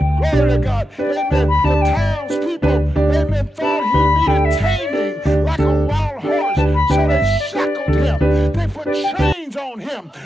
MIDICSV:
0, 0, Header, 1, 4, 480
1, 0, Start_track
1, 0, Key_signature, 1, "major"
1, 0, Tempo, 328048
1, 963, Time_signature, 4, 2, 24, 8
1, 13644, End_track
2, 0, Start_track
2, 0, Title_t, "Flute"
2, 0, Program_c, 0, 73
2, 0, Note_on_c, 0, 79, 79
2, 431, Note_off_c, 0, 79, 0
2, 1453, Note_on_c, 0, 74, 71
2, 1668, Note_off_c, 0, 74, 0
2, 1677, Note_on_c, 0, 79, 84
2, 1903, Note_off_c, 0, 79, 0
2, 1920, Note_on_c, 0, 81, 86
2, 2008, Note_off_c, 0, 81, 0
2, 2169, Note_on_c, 0, 83, 95
2, 2401, Note_on_c, 0, 81, 98
2, 2423, Note_off_c, 0, 83, 0
2, 2650, Note_on_c, 0, 79, 89
2, 2672, Note_off_c, 0, 81, 0
2, 2887, Note_off_c, 0, 79, 0
2, 2905, Note_on_c, 0, 74, 62
2, 3342, Note_off_c, 0, 74, 0
2, 5292, Note_on_c, 0, 81, 90
2, 5538, Note_on_c, 0, 83, 99
2, 5560, Note_off_c, 0, 81, 0
2, 6245, Note_on_c, 0, 79, 85
2, 6267, Note_off_c, 0, 83, 0
2, 6502, Note_on_c, 0, 76, 83
2, 6524, Note_off_c, 0, 79, 0
2, 6726, Note_off_c, 0, 76, 0
2, 6734, Note_on_c, 0, 76, 80
2, 6954, Note_off_c, 0, 76, 0
2, 6983, Note_on_c, 0, 74, 78
2, 7645, Note_off_c, 0, 74, 0
2, 9133, Note_on_c, 0, 74, 82
2, 9373, Note_on_c, 0, 79, 96
2, 9395, Note_off_c, 0, 74, 0
2, 9610, Note_off_c, 0, 79, 0
2, 9617, Note_on_c, 0, 81, 91
2, 9705, Note_off_c, 0, 81, 0
2, 9863, Note_on_c, 0, 83, 88
2, 10100, Note_on_c, 0, 79, 90
2, 10122, Note_off_c, 0, 83, 0
2, 10322, Note_off_c, 0, 79, 0
2, 10331, Note_on_c, 0, 76, 93
2, 10775, Note_off_c, 0, 76, 0
2, 10817, Note_on_c, 0, 74, 81
2, 10905, Note_off_c, 0, 74, 0
2, 11055, Note_on_c, 0, 74, 74
2, 12192, Note_off_c, 0, 74, 0
2, 12963, Note_on_c, 0, 74, 87
2, 13051, Note_off_c, 0, 74, 0
2, 13217, Note_on_c, 0, 79, 89
2, 13304, Note_off_c, 0, 79, 0
2, 13457, Note_on_c, 0, 81, 102
2, 13644, Note_off_c, 0, 81, 0
2, 13644, End_track
3, 0, Start_track
3, 0, Title_t, "Upright piano"
3, 0, Program_c, 1, 0
3, 475, Note_on_c, 1, 62, 83
3, 480, Note_on_c, 1, 67, 77
3, 489, Note_on_c, 1, 74, 91
3, 815, Note_off_c, 1, 62, 0
3, 818, Note_off_c, 1, 67, 0
3, 822, Note_off_c, 1, 74, 0
3, 1439, Note_on_c, 1, 62, 57
3, 1443, Note_on_c, 1, 67, 58
3, 1450, Note_on_c, 1, 71, 69
3, 1609, Note_off_c, 1, 62, 0
3, 1611, Note_off_c, 1, 67, 0
3, 1615, Note_off_c, 1, 71, 0
3, 1920, Note_on_c, 1, 62, 65
3, 1928, Note_on_c, 1, 67, 64
3, 1930, Note_on_c, 1, 71, 69
3, 2090, Note_off_c, 1, 62, 0
3, 2094, Note_off_c, 1, 67, 0
3, 2095, Note_off_c, 1, 71, 0
3, 2397, Note_on_c, 1, 62, 69
3, 2407, Note_on_c, 1, 67, 61
3, 2412, Note_on_c, 1, 74, 69
3, 2736, Note_off_c, 1, 62, 0
3, 2742, Note_off_c, 1, 67, 0
3, 2744, Note_off_c, 1, 74, 0
3, 3359, Note_on_c, 1, 62, 62
3, 3364, Note_on_c, 1, 67, 52
3, 3369, Note_on_c, 1, 71, 68
3, 3530, Note_off_c, 1, 62, 0
3, 3532, Note_off_c, 1, 67, 0
3, 3535, Note_off_c, 1, 71, 0
3, 3838, Note_on_c, 1, 62, 84
3, 3845, Note_on_c, 1, 67, 72
3, 3851, Note_on_c, 1, 71, 96
3, 4009, Note_off_c, 1, 62, 0
3, 4013, Note_off_c, 1, 67, 0
3, 4016, Note_off_c, 1, 71, 0
3, 4325, Note_on_c, 1, 67, 74
3, 4326, Note_on_c, 1, 62, 85
3, 4334, Note_on_c, 1, 74, 94
3, 4661, Note_off_c, 1, 62, 0
3, 4661, Note_off_c, 1, 67, 0
3, 4666, Note_off_c, 1, 74, 0
3, 5281, Note_on_c, 1, 62, 65
3, 5289, Note_on_c, 1, 67, 61
3, 5293, Note_on_c, 1, 71, 65
3, 5451, Note_off_c, 1, 62, 0
3, 5455, Note_off_c, 1, 67, 0
3, 5457, Note_off_c, 1, 71, 0
3, 5755, Note_on_c, 1, 62, 66
3, 5758, Note_on_c, 1, 67, 66
3, 5768, Note_on_c, 1, 71, 71
3, 5929, Note_off_c, 1, 62, 0
3, 5930, Note_off_c, 1, 67, 0
3, 5935, Note_off_c, 1, 71, 0
3, 6239, Note_on_c, 1, 62, 66
3, 6246, Note_on_c, 1, 67, 69
3, 6251, Note_on_c, 1, 69, 81
3, 6579, Note_off_c, 1, 62, 0
3, 6582, Note_off_c, 1, 67, 0
3, 6585, Note_off_c, 1, 69, 0
3, 7204, Note_on_c, 1, 62, 62
3, 7212, Note_on_c, 1, 67, 59
3, 7216, Note_on_c, 1, 69, 63
3, 7373, Note_off_c, 1, 62, 0
3, 7377, Note_off_c, 1, 67, 0
3, 7379, Note_off_c, 1, 69, 0
3, 7686, Note_on_c, 1, 62, 76
3, 7699, Note_on_c, 1, 67, 75
3, 7700, Note_on_c, 1, 74, 88
3, 7854, Note_off_c, 1, 62, 0
3, 7861, Note_off_c, 1, 67, 0
3, 7861, Note_off_c, 1, 74, 0
3, 8169, Note_on_c, 1, 62, 74
3, 8174, Note_on_c, 1, 67, 71
3, 8182, Note_on_c, 1, 69, 93
3, 8504, Note_off_c, 1, 62, 0
3, 8507, Note_off_c, 1, 67, 0
3, 8510, Note_off_c, 1, 69, 0
3, 9120, Note_on_c, 1, 62, 63
3, 9133, Note_on_c, 1, 67, 59
3, 9137, Note_on_c, 1, 69, 71
3, 9291, Note_off_c, 1, 62, 0
3, 9298, Note_off_c, 1, 67, 0
3, 9300, Note_off_c, 1, 69, 0
3, 9612, Note_on_c, 1, 62, 68
3, 9615, Note_on_c, 1, 67, 57
3, 9622, Note_on_c, 1, 71, 73
3, 9777, Note_off_c, 1, 62, 0
3, 9779, Note_off_c, 1, 67, 0
3, 9782, Note_off_c, 1, 71, 0
3, 10090, Note_on_c, 1, 62, 71
3, 10095, Note_on_c, 1, 67, 66
3, 10101, Note_on_c, 1, 71, 70
3, 10424, Note_off_c, 1, 62, 0
3, 10427, Note_off_c, 1, 67, 0
3, 10430, Note_off_c, 1, 71, 0
3, 11044, Note_on_c, 1, 62, 60
3, 11051, Note_on_c, 1, 67, 63
3, 11059, Note_on_c, 1, 71, 70
3, 11213, Note_off_c, 1, 62, 0
3, 11217, Note_off_c, 1, 67, 0
3, 11221, Note_off_c, 1, 71, 0
3, 11527, Note_on_c, 1, 62, 66
3, 11532, Note_on_c, 1, 67, 59
3, 11539, Note_on_c, 1, 69, 76
3, 11695, Note_off_c, 1, 62, 0
3, 11697, Note_off_c, 1, 67, 0
3, 11700, Note_off_c, 1, 69, 0
3, 12006, Note_on_c, 1, 62, 79
3, 12013, Note_on_c, 1, 67, 84
3, 12019, Note_on_c, 1, 71, 86
3, 12342, Note_off_c, 1, 62, 0
3, 12345, Note_off_c, 1, 67, 0
3, 12348, Note_off_c, 1, 71, 0
3, 12956, Note_on_c, 1, 62, 62
3, 12966, Note_on_c, 1, 67, 59
3, 12969, Note_on_c, 1, 71, 68
3, 13129, Note_off_c, 1, 62, 0
3, 13134, Note_off_c, 1, 67, 0
3, 13136, Note_off_c, 1, 71, 0
3, 13445, Note_on_c, 1, 62, 72
3, 13446, Note_on_c, 1, 67, 61
3, 13457, Note_on_c, 1, 71, 75
3, 13613, Note_off_c, 1, 62, 0
3, 13614, Note_off_c, 1, 67, 0
3, 13619, Note_off_c, 1, 71, 0
3, 13644, End_track
4, 0, Start_track
4, 0, Title_t, "Fingered electric bass"
4, 0, Program_c, 2, 33
4, 9, Note_on_c, 2, 38, 88
4, 391, Note_off_c, 2, 38, 0
4, 486, Note_on_c, 2, 35, 86
4, 869, Note_off_c, 2, 35, 0
4, 957, Note_on_c, 2, 31, 90
4, 1152, Note_off_c, 2, 31, 0
4, 1920, Note_on_c, 2, 38, 84
4, 2306, Note_off_c, 2, 38, 0
4, 2402, Note_on_c, 2, 38, 83
4, 2787, Note_off_c, 2, 38, 0
4, 2881, Note_on_c, 2, 31, 94
4, 3074, Note_off_c, 2, 31, 0
4, 3852, Note_on_c, 2, 38, 84
4, 4233, Note_off_c, 2, 38, 0
4, 4331, Note_on_c, 2, 38, 86
4, 4713, Note_off_c, 2, 38, 0
4, 4807, Note_on_c, 2, 31, 93
4, 4998, Note_off_c, 2, 31, 0
4, 5767, Note_on_c, 2, 38, 89
4, 6150, Note_off_c, 2, 38, 0
4, 6250, Note_on_c, 2, 38, 77
4, 6633, Note_off_c, 2, 38, 0
4, 6732, Note_on_c, 2, 31, 89
4, 6922, Note_off_c, 2, 31, 0
4, 7689, Note_on_c, 2, 38, 77
4, 8072, Note_off_c, 2, 38, 0
4, 8176, Note_on_c, 2, 38, 83
4, 8556, Note_off_c, 2, 38, 0
4, 8647, Note_on_c, 2, 31, 76
4, 8839, Note_off_c, 2, 31, 0
4, 9608, Note_on_c, 2, 38, 83
4, 9991, Note_off_c, 2, 38, 0
4, 10092, Note_on_c, 2, 38, 87
4, 10474, Note_off_c, 2, 38, 0
4, 10560, Note_on_c, 2, 31, 88
4, 10755, Note_off_c, 2, 31, 0
4, 11529, Note_on_c, 2, 38, 90
4, 11912, Note_off_c, 2, 38, 0
4, 12005, Note_on_c, 2, 38, 88
4, 12390, Note_off_c, 2, 38, 0
4, 12496, Note_on_c, 2, 31, 81
4, 12684, Note_off_c, 2, 31, 0
4, 13446, Note_on_c, 2, 38, 92
4, 13644, Note_off_c, 2, 38, 0
4, 13644, End_track
0, 0, End_of_file